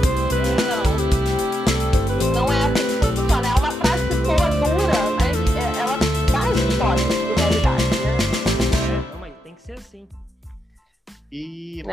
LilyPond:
<<
  \new Staff \with { instrumentName = "Alto saxophone" } { \time 4/4 \key c \major \tempo 4 = 110 c''8 b'8 b'8 a'16 g'4~ g'16 a'8. b'16 | c''8 b'8 b'8 a'16 g'8. r8 b'8. c''16 | d''8 c''8 c''8 b'16 a'4~ a'16 a'8. b'16~ | b'8 c''4 d''8 c''4. r8 |
e''8 r2. r8 | }
  \new Staff \with { instrumentName = "Tine electric piano" } { \time 4/4 \key c \major <a c' e' g' c''>8 <a c' e' g' c''>4. r4. <a c' e' g' c''>8 | <a c' e' g' b'>8 <a c' e' g' b' c''>4. r4. <a c' e' g' b'>8 | <a d' e' f' c''>8 <a d' e' f' c''>4. r4. <a d' e' f' c''>8 | <a c' e' g' c''>8 <a c' d' e' g' d''>4. r4. <a c' e' g' c''>8 |
<a c' e' g' c''>8 r2. r8 | }
  \new Staff \with { instrumentName = "String section" } { \time 4/4 \key c \major << { <g a d'>1~ | <g a d'>1 | <c' e''>1 | <g d'>1 |
<c g a d' e'>8 r2. r8 | } \\ { <c e'>1 | c'1 | <d f>1 | c1 |
r1 | } >> }
  \new Staff \with { instrumentName = "Fingered electric bass" } { \clef bass \time 4/4 \key c \major c,8 c,8 r8 d,8 c,8 r8 c,8 g,,8 | a,,8 a,,8 r8 b,,8 a,,8 r8 c,8 c,8 | d,8 d,8 r8 e,8 d,8 r8 d,8 b,,8 | c,8 c,8 r8 e,8 c16 c,16 r16 c,16 g,,16 r16 a,,16 b,,16 |
c,8 r2. r8 | }
  \new DrumStaff \with { instrumentName = "Drums" } \drummode { \time 4/4 <hh bd>16 hh16 hh16 <hh sn>16 sn16 <hh sn>16 <hh bd>16 hh16 <hh bd>16 <hh sn>16 hh16 hh16 sn16 hh16 <hh bd>16 hh16 | hh16 hh16 hh16 hh16 sn16 <hh sn>16 <hh bd>16 hh16 <hh bd>16 <hh sn>16 <hh bd>16 hh16 sn16 hh16 hh16 hh16 | <hh bd>16 hh16 hh16 <hh sn>16 sn16 hh16 <hh bd>16 hh16 <hh bd>16 hh16 hh16 hh16 sn16 hh16 <hh bd>16 hh16 | sn16 sn8 sn16 sn8 sn16 sn16 bd16 sn16 sn8 sn16 sn16 sn16 sn16 |
<cymc bd sn>4 r4 r4 r4 | }
>>